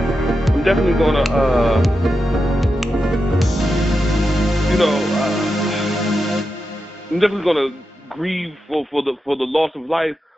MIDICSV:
0, 0, Header, 1, 7, 480
1, 0, Start_track
1, 0, Key_signature, -4, "major"
1, 0, Tempo, 392157
1, 580, Time_signature, 4, 2, 24, 8
1, 10748, End_track
2, 0, Start_track
2, 0, Title_t, "Supersaw synth"
2, 0, Program_c, 0, 81
2, 0, Note_on_c, 0, 58, 75
2, 0, Note_on_c, 0, 63, 71
2, 0, Note_on_c, 0, 67, 73
2, 0, Note_on_c, 0, 73, 68
2, 0, Note_on_c, 0, 79, 86
2, 191, Note_off_c, 0, 63, 0
2, 191, Note_off_c, 0, 67, 0
2, 191, Note_off_c, 0, 73, 0
2, 191, Note_off_c, 0, 79, 0
2, 192, Note_off_c, 0, 58, 0
2, 220, Note_on_c, 0, 58, 75
2, 220, Note_on_c, 0, 63, 66
2, 220, Note_on_c, 0, 67, 69
2, 220, Note_on_c, 0, 73, 67
2, 220, Note_on_c, 0, 77, 85
2, 551, Note_off_c, 0, 58, 0
2, 551, Note_off_c, 0, 63, 0
2, 551, Note_off_c, 0, 67, 0
2, 551, Note_off_c, 0, 73, 0
2, 551, Note_off_c, 0, 77, 0
2, 580, Note_on_c, 0, 68, 81
2, 580, Note_on_c, 0, 75, 77
2, 580, Note_on_c, 0, 79, 95
2, 581, Note_on_c, 0, 58, 88
2, 581, Note_on_c, 0, 65, 78
2, 912, Note_off_c, 0, 58, 0
2, 912, Note_off_c, 0, 65, 0
2, 912, Note_off_c, 0, 68, 0
2, 912, Note_off_c, 0, 75, 0
2, 912, Note_off_c, 0, 79, 0
2, 941, Note_on_c, 0, 68, 76
2, 941, Note_on_c, 0, 80, 90
2, 942, Note_on_c, 0, 58, 81
2, 942, Note_on_c, 0, 65, 76
2, 942, Note_on_c, 0, 75, 74
2, 1271, Note_off_c, 0, 68, 0
2, 1271, Note_off_c, 0, 80, 0
2, 1272, Note_off_c, 0, 58, 0
2, 1272, Note_off_c, 0, 65, 0
2, 1272, Note_off_c, 0, 75, 0
2, 1300, Note_on_c, 0, 75, 84
2, 1301, Note_on_c, 0, 58, 89
2, 1301, Note_on_c, 0, 65, 82
2, 1301, Note_on_c, 0, 68, 85
2, 1301, Note_on_c, 0, 79, 103
2, 1632, Note_off_c, 0, 58, 0
2, 1632, Note_off_c, 0, 65, 0
2, 1632, Note_off_c, 0, 68, 0
2, 1632, Note_off_c, 0, 75, 0
2, 1632, Note_off_c, 0, 79, 0
2, 1662, Note_on_c, 0, 79, 88
2, 1663, Note_on_c, 0, 58, 84
2, 1663, Note_on_c, 0, 65, 77
2, 1663, Note_on_c, 0, 68, 72
2, 1663, Note_on_c, 0, 75, 77
2, 1872, Note_off_c, 0, 79, 0
2, 1873, Note_off_c, 0, 58, 0
2, 1873, Note_off_c, 0, 65, 0
2, 1873, Note_off_c, 0, 68, 0
2, 1873, Note_off_c, 0, 75, 0
2, 1899, Note_on_c, 0, 65, 66
2, 1900, Note_on_c, 0, 58, 78
2, 1900, Note_on_c, 0, 75, 71
2, 1901, Note_on_c, 0, 68, 66
2, 1901, Note_on_c, 0, 79, 84
2, 2111, Note_off_c, 0, 58, 0
2, 2111, Note_off_c, 0, 65, 0
2, 2111, Note_off_c, 0, 75, 0
2, 2112, Note_off_c, 0, 68, 0
2, 2112, Note_off_c, 0, 79, 0
2, 2142, Note_on_c, 0, 58, 73
2, 2142, Note_on_c, 0, 65, 66
2, 2142, Note_on_c, 0, 68, 70
2, 2142, Note_on_c, 0, 75, 72
2, 2142, Note_on_c, 0, 77, 83
2, 2472, Note_off_c, 0, 58, 0
2, 2472, Note_off_c, 0, 65, 0
2, 2472, Note_off_c, 0, 68, 0
2, 2472, Note_off_c, 0, 75, 0
2, 2472, Note_off_c, 0, 77, 0
2, 2500, Note_on_c, 0, 58, 81
2, 2500, Note_on_c, 0, 65, 77
2, 2500, Note_on_c, 0, 66, 78
2, 2500, Note_on_c, 0, 73, 76
2, 2500, Note_on_c, 0, 77, 91
2, 2832, Note_off_c, 0, 58, 0
2, 2832, Note_off_c, 0, 65, 0
2, 2832, Note_off_c, 0, 66, 0
2, 2832, Note_off_c, 0, 73, 0
2, 2832, Note_off_c, 0, 77, 0
2, 2861, Note_on_c, 0, 66, 76
2, 2862, Note_on_c, 0, 58, 80
2, 2862, Note_on_c, 0, 65, 76
2, 2862, Note_on_c, 0, 73, 74
2, 2862, Note_on_c, 0, 78, 96
2, 3192, Note_off_c, 0, 58, 0
2, 3192, Note_off_c, 0, 65, 0
2, 3192, Note_off_c, 0, 66, 0
2, 3192, Note_off_c, 0, 73, 0
2, 3192, Note_off_c, 0, 78, 0
2, 3220, Note_on_c, 0, 58, 91
2, 3220, Note_on_c, 0, 65, 81
2, 3220, Note_on_c, 0, 66, 84
2, 3220, Note_on_c, 0, 73, 83
2, 3220, Note_on_c, 0, 77, 98
2, 3552, Note_off_c, 0, 58, 0
2, 3552, Note_off_c, 0, 65, 0
2, 3552, Note_off_c, 0, 66, 0
2, 3552, Note_off_c, 0, 73, 0
2, 3552, Note_off_c, 0, 77, 0
2, 3580, Note_on_c, 0, 66, 75
2, 3581, Note_on_c, 0, 58, 80
2, 3581, Note_on_c, 0, 65, 72
2, 3581, Note_on_c, 0, 77, 89
2, 3582, Note_on_c, 0, 73, 71
2, 3791, Note_off_c, 0, 66, 0
2, 3792, Note_off_c, 0, 58, 0
2, 3792, Note_off_c, 0, 65, 0
2, 3792, Note_off_c, 0, 73, 0
2, 3792, Note_off_c, 0, 77, 0
2, 3822, Note_on_c, 0, 66, 69
2, 3822, Note_on_c, 0, 73, 68
2, 3822, Note_on_c, 0, 77, 84
2, 3823, Note_on_c, 0, 58, 76
2, 3823, Note_on_c, 0, 65, 68
2, 4032, Note_off_c, 0, 66, 0
2, 4032, Note_off_c, 0, 73, 0
2, 4033, Note_off_c, 0, 58, 0
2, 4033, Note_off_c, 0, 65, 0
2, 4033, Note_off_c, 0, 77, 0
2, 4060, Note_on_c, 0, 58, 71
2, 4061, Note_on_c, 0, 65, 71
2, 4061, Note_on_c, 0, 66, 68
2, 4061, Note_on_c, 0, 73, 71
2, 4062, Note_on_c, 0, 75, 82
2, 4165, Note_off_c, 0, 65, 0
2, 4179, Note_off_c, 0, 58, 0
2, 4180, Note_off_c, 0, 66, 0
2, 4180, Note_off_c, 0, 73, 0
2, 4180, Note_off_c, 0, 75, 0
2, 4180, Note_on_c, 0, 56, 88
2, 4180, Note_on_c, 0, 63, 77
2, 4180, Note_on_c, 0, 65, 76
2, 4180, Note_on_c, 0, 72, 76
2, 7829, Note_off_c, 0, 56, 0
2, 7829, Note_off_c, 0, 65, 0
2, 7829, Note_off_c, 0, 72, 0
2, 7830, Note_off_c, 0, 63, 0
2, 10748, End_track
3, 0, Start_track
3, 0, Title_t, "Analog synth pad"
3, 0, Program_c, 1, 89
3, 0, Note_on_c, 1, 51, 80
3, 0, Note_on_c, 1, 58, 75
3, 0, Note_on_c, 1, 61, 77
3, 0, Note_on_c, 1, 67, 91
3, 559, Note_off_c, 1, 51, 0
3, 561, Note_off_c, 1, 58, 0
3, 561, Note_off_c, 1, 61, 0
3, 579, Note_on_c, 1, 53, 81
3, 579, Note_on_c, 1, 70, 89
3, 580, Note_on_c, 1, 63, 71
3, 581, Note_on_c, 1, 68, 71
3, 2461, Note_off_c, 1, 67, 0
3, 2480, Note_off_c, 1, 53, 0
3, 2481, Note_off_c, 1, 63, 0
3, 2481, Note_off_c, 1, 68, 0
3, 2502, Note_on_c, 1, 54, 80
3, 2503, Note_on_c, 1, 61, 74
3, 2503, Note_on_c, 1, 65, 74
3, 4144, Note_off_c, 1, 70, 0
3, 4164, Note_off_c, 1, 54, 0
3, 4165, Note_off_c, 1, 61, 0
3, 4165, Note_off_c, 1, 65, 0
3, 4182, Note_on_c, 1, 65, 77
3, 4183, Note_on_c, 1, 56, 86
3, 4183, Note_on_c, 1, 63, 76
3, 4184, Note_on_c, 1, 72, 93
3, 7831, Note_off_c, 1, 65, 0
3, 7832, Note_off_c, 1, 56, 0
3, 7832, Note_off_c, 1, 63, 0
3, 7833, Note_off_c, 1, 72, 0
3, 10748, End_track
4, 0, Start_track
4, 0, Title_t, "Felt piano"
4, 0, Program_c, 2, 0
4, 85, Note_on_c, 2, 55, 71
4, 93, Note_on_c, 2, 58, 67
4, 103, Note_on_c, 2, 61, 65
4, 110, Note_on_c, 2, 65, 81
4, 304, Note_off_c, 2, 55, 0
4, 308, Note_off_c, 2, 58, 0
4, 313, Note_off_c, 2, 61, 0
4, 316, Note_off_c, 2, 65, 0
4, 327, Note_on_c, 2, 55, 86
4, 336, Note_on_c, 2, 58, 80
4, 345, Note_on_c, 2, 61, 82
4, 352, Note_on_c, 2, 65, 97
4, 406, Note_off_c, 2, 55, 0
4, 410, Note_off_c, 2, 58, 0
4, 415, Note_off_c, 2, 61, 0
4, 418, Note_off_c, 2, 65, 0
4, 566, Note_on_c, 2, 56, 91
4, 575, Note_on_c, 2, 58, 84
4, 583, Note_on_c, 2, 63, 80
4, 590, Note_on_c, 2, 67, 95
4, 645, Note_off_c, 2, 56, 0
4, 650, Note_off_c, 2, 58, 0
4, 654, Note_off_c, 2, 63, 0
4, 657, Note_off_c, 2, 67, 0
4, 927, Note_on_c, 2, 56, 80
4, 935, Note_on_c, 2, 58, 75
4, 942, Note_on_c, 2, 63, 74
4, 951, Note_on_c, 2, 70, 90
4, 1264, Note_off_c, 2, 56, 0
4, 1268, Note_off_c, 2, 58, 0
4, 1272, Note_off_c, 2, 63, 0
4, 1276, Note_off_c, 2, 70, 0
4, 1284, Note_on_c, 2, 56, 72
4, 1295, Note_on_c, 2, 58, 66
4, 1301, Note_on_c, 2, 63, 68
4, 1309, Note_on_c, 2, 70, 81
4, 1408, Note_off_c, 2, 56, 0
4, 1413, Note_off_c, 2, 58, 0
4, 1416, Note_off_c, 2, 63, 0
4, 1420, Note_off_c, 2, 70, 0
4, 1647, Note_on_c, 2, 56, 81
4, 1655, Note_on_c, 2, 58, 75
4, 1664, Note_on_c, 2, 63, 71
4, 1672, Note_on_c, 2, 67, 89
4, 1984, Note_off_c, 2, 56, 0
4, 1988, Note_off_c, 2, 58, 0
4, 1993, Note_off_c, 2, 63, 0
4, 1997, Note_off_c, 2, 67, 0
4, 2007, Note_on_c, 2, 56, 72
4, 2016, Note_on_c, 2, 58, 68
4, 2024, Note_on_c, 2, 63, 65
4, 2031, Note_on_c, 2, 67, 83
4, 2225, Note_off_c, 2, 56, 0
4, 2229, Note_off_c, 2, 58, 0
4, 2233, Note_off_c, 2, 63, 0
4, 2237, Note_off_c, 2, 67, 0
4, 2246, Note_on_c, 2, 56, 86
4, 2254, Note_on_c, 2, 58, 81
4, 2262, Note_on_c, 2, 63, 82
4, 2271, Note_on_c, 2, 67, 96
4, 2325, Note_off_c, 2, 56, 0
4, 2329, Note_off_c, 2, 58, 0
4, 2333, Note_off_c, 2, 63, 0
4, 2338, Note_off_c, 2, 67, 0
4, 2484, Note_on_c, 2, 56, 91
4, 2494, Note_on_c, 2, 58, 77
4, 2500, Note_on_c, 2, 61, 79
4, 2510, Note_on_c, 2, 65, 101
4, 2564, Note_off_c, 2, 56, 0
4, 2569, Note_off_c, 2, 58, 0
4, 2572, Note_off_c, 2, 61, 0
4, 2577, Note_off_c, 2, 65, 0
4, 2844, Note_on_c, 2, 56, 78
4, 2852, Note_on_c, 2, 58, 72
4, 2861, Note_on_c, 2, 61, 77
4, 2868, Note_on_c, 2, 68, 90
4, 3183, Note_off_c, 2, 56, 0
4, 3187, Note_off_c, 2, 58, 0
4, 3191, Note_off_c, 2, 61, 0
4, 3195, Note_off_c, 2, 68, 0
4, 3206, Note_on_c, 2, 56, 73
4, 3215, Note_on_c, 2, 58, 66
4, 3223, Note_on_c, 2, 61, 66
4, 3229, Note_on_c, 2, 68, 78
4, 3329, Note_off_c, 2, 56, 0
4, 3333, Note_off_c, 2, 58, 0
4, 3337, Note_off_c, 2, 61, 0
4, 3340, Note_off_c, 2, 68, 0
4, 3567, Note_on_c, 2, 56, 77
4, 3577, Note_on_c, 2, 58, 74
4, 3584, Note_on_c, 2, 61, 75
4, 3592, Note_on_c, 2, 65, 88
4, 3669, Note_off_c, 2, 56, 0
4, 3674, Note_off_c, 2, 58, 0
4, 3678, Note_off_c, 2, 61, 0
4, 3682, Note_off_c, 2, 65, 0
4, 3687, Note_on_c, 2, 56, 85
4, 3694, Note_on_c, 2, 58, 78
4, 3702, Note_on_c, 2, 61, 80
4, 3710, Note_on_c, 2, 65, 100
4, 3785, Note_off_c, 2, 56, 0
4, 3789, Note_off_c, 2, 58, 0
4, 3793, Note_off_c, 2, 61, 0
4, 3797, Note_off_c, 2, 65, 0
4, 3808, Note_on_c, 2, 56, 92
4, 3817, Note_on_c, 2, 58, 82
4, 3825, Note_on_c, 2, 61, 87
4, 3832, Note_on_c, 2, 66, 97
4, 4025, Note_off_c, 2, 56, 0
4, 4030, Note_off_c, 2, 58, 0
4, 4034, Note_off_c, 2, 61, 0
4, 4037, Note_off_c, 2, 66, 0
4, 4048, Note_on_c, 2, 56, 79
4, 4056, Note_on_c, 2, 58, 74
4, 4065, Note_on_c, 2, 61, 73
4, 4072, Note_on_c, 2, 66, 89
4, 4126, Note_off_c, 2, 56, 0
4, 4130, Note_off_c, 2, 58, 0
4, 4134, Note_off_c, 2, 61, 0
4, 4138, Note_off_c, 2, 66, 0
4, 4145, Note_on_c, 2, 53, 80
4, 4169, Note_on_c, 2, 58, 76
4, 4194, Note_on_c, 2, 60, 72
4, 4220, Note_on_c, 2, 63, 89
4, 7794, Note_off_c, 2, 53, 0
4, 7818, Note_off_c, 2, 58, 0
4, 7844, Note_off_c, 2, 60, 0
4, 7869, Note_off_c, 2, 63, 0
4, 10748, End_track
5, 0, Start_track
5, 0, Title_t, "Sub bass"
5, 0, Program_c, 3, 38
5, 0, Note_on_c, 3, 27, 94
5, 195, Note_off_c, 3, 27, 0
5, 217, Note_on_c, 3, 27, 91
5, 554, Note_off_c, 3, 27, 0
5, 581, Note_on_c, 3, 29, 96
5, 917, Note_off_c, 3, 29, 0
5, 940, Note_on_c, 3, 29, 95
5, 1276, Note_off_c, 3, 29, 0
5, 1298, Note_on_c, 3, 29, 90
5, 1636, Note_off_c, 3, 29, 0
5, 1660, Note_on_c, 3, 29, 91
5, 1876, Note_off_c, 3, 29, 0
5, 1901, Note_on_c, 3, 29, 92
5, 2117, Note_off_c, 3, 29, 0
5, 2143, Note_on_c, 3, 41, 94
5, 2501, Note_on_c, 3, 30, 91
5, 2520, Note_off_c, 3, 41, 0
5, 2837, Note_off_c, 3, 30, 0
5, 2863, Note_on_c, 3, 30, 99
5, 3197, Note_off_c, 3, 30, 0
5, 3223, Note_on_c, 3, 30, 92
5, 3558, Note_off_c, 3, 30, 0
5, 3587, Note_on_c, 3, 30, 91
5, 3800, Note_off_c, 3, 30, 0
5, 3825, Note_on_c, 3, 30, 96
5, 4039, Note_off_c, 3, 30, 0
5, 4066, Note_on_c, 3, 42, 90
5, 4175, Note_off_c, 3, 42, 0
5, 4182, Note_on_c, 3, 32, 88
5, 5812, Note_off_c, 3, 32, 0
5, 10748, End_track
6, 0, Start_track
6, 0, Title_t, "Impact"
6, 0, Program_c, 4, 103
6, 4182, Note_on_c, 4, 60, 62
6, 7880, Note_off_c, 4, 60, 0
6, 10748, End_track
7, 0, Start_track
7, 0, Title_t, "Drums"
7, 579, Note_on_c, 9, 36, 107
7, 702, Note_off_c, 9, 36, 0
7, 1541, Note_on_c, 9, 26, 86
7, 1663, Note_off_c, 9, 26, 0
7, 2260, Note_on_c, 9, 36, 95
7, 2382, Note_off_c, 9, 36, 0
7, 3221, Note_on_c, 9, 36, 59
7, 3343, Note_off_c, 9, 36, 0
7, 3462, Note_on_c, 9, 26, 88
7, 3584, Note_off_c, 9, 26, 0
7, 4181, Note_on_c, 9, 36, 105
7, 4182, Note_on_c, 9, 49, 80
7, 4303, Note_off_c, 9, 36, 0
7, 4305, Note_off_c, 9, 49, 0
7, 10748, End_track
0, 0, End_of_file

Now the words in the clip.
I'm definitely gonna uh you know, uh, I'm definitely gonna grieve for for the for the loss of life,